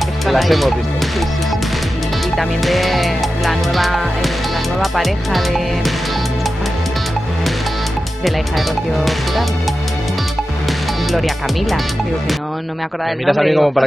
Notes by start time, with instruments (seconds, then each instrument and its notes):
Already playing: string section D4 A4 E5 A5
0.01 detuned saw bass D2, open hi-hat, low woodblock
0.12 detuned saw bass D2
0.22 closed hi-hat
0.32 detuned saw bass A1
0.42 wobble bass F#2, closed hi-hat
0.52 distorted electric guitar D4 A4 D5, kick, snare
0.62 detuned saw bass D2, closed hi-hat
0.72 low woodblock
0.82 wobble bass D2
1.02 snare, closed hi-hat, swell
1.12 detuned saw bass D2
1.22 closed hi-hat, low woodblock
1.42 closed hi-hat
1.53 wobble bass A1, kick, low woodblock
1.62 snare, open hi-hat
1.73 wobble bass D2, snare, closed hi-hat
1.82 wobble bass A1, string section C4, kick, closed hi-hat
2.03 closed hi-hat
2.13 distorted electric guitar A3 E4 A4, kick
2.23 wobble bass E1, closed hi-hat
2.33 low woodblock
2.43 wobble bass A1
2.63 snare, closed hi-hat
2.73 detuned saw bass G1
2.83 distorted electric guitar A3 E4 A4, closed hi-hat
2.93 wobble bass B1, low woodblock
3.03 closed hi-hat
3.23 detuned saw bass A1, open hi-hat, low woodblock
3.34 detuned saw bass A1
3.44 closed hi-hat
3.54 detuned saw bass E2
3.64 wobble bass C2, closed hi-hat
3.74 distorted electric guitar A3 E4 A4, kick
3.84 closed hi-hat
3.94 low woodblock
4.04 detuned saw bass A1
4.24 snare, closed hi-hat
4.44 wobble bass E1, distorted electric guitar A3 E4 A4, closed hi-hat, low woodblock
4.64 closed hi-hat
4.75 kick
4.85 open hi-hat
5.05 wobble bass A1, kick, closed hi-hat
5.25 closed hi-hat
5.35 distorted electric guitar A3 E4 A4, kick
5.45 wobble bass E1, closed hi-hat
5.55 low woodblock
5.65 wobble bass A1
5.85 snare, closed hi-hat
5.96 detuned saw bass G1
6.05 distorted electric guitar A3 E4 A4, closed hi-hat
6.16 wobble bass B1, low woodblock
6.26 closed hi-hat
6.46 detuned saw bass A1, open hi-hat, low woodblock
6.56 detuned saw bass A1
6.66 closed hi-hat
6.76 detuned saw bass E2
6.86 wobble bass C2, closed hi-hat
6.96 distorted electric guitar A3 E4 A4, kick
7.06 detuned saw bass A1, closed hi-hat
7.16 low woodblock
7.26 detuned saw bass E2
7.46 detuned saw bass A1, snare, closed hi-hat
7.66 distorted electric guitar A3 E4 A4, closed hi-hat, low woodblock
7.87 closed hi-hat
7.97 kick, low woodblock
8.07 open hi-hat
8.27 wobble bass D2, string section D4, kick, closed hi-hat
8.47 string section F#5, closed hi-hat
8.57 distorted electric guitar D4 A4 D5, kick
8.67 wobble bass A1, closed hi-hat
8.77 low woodblock
8.87 wobble bass D2
9.07 snare, closed hi-hat
9.18 detuned saw bass C2
9.27 distorted electric guitar D4 A4 D5, closed hi-hat
9.38 wobble bass E2, low woodblock
9.48 closed hi-hat
9.68 detuned saw bass D2, open hi-hat, low woodblock
9.78 detuned saw bass D2
9.88 closed hi-hat
9.98 detuned saw bass A1
10.08 wobble bass F#2, closed hi-hat
10.18 distorted electric guitar D4 A4 D5, kick
10.28 closed hi-hat
10.39 low woodblock
10.48 detuned saw bass D2
10.68 snare, closed hi-hat
10.88 wobble bass A1, distorted electric guitar D4 A4 D5, closed hi-hat, low woodblock
11.09 closed hi-hat
11.19 kick
11.29 open hi-hat
11.48 wobble bass D2, string section E5, kick, closed hi-hat
11.69 closed hi-hat
11.79 distorted electric guitar D4 A4 D5, kick
11.89 wobble bass A1, closed hi-hat
12.00 low woodblock
12.09 wobble bass D2
12.30 snare, closed hi-hat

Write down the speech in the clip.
Están Las ahí. hemos visto. Sí, sí, sí. Y, y también de la nueva eh, la nueva pareja de mm, ay ahora se me ha ido de la hija de Rocío Jurado Mm. Gloria Camila digo que no no me acordaba del miras a nombre mí como para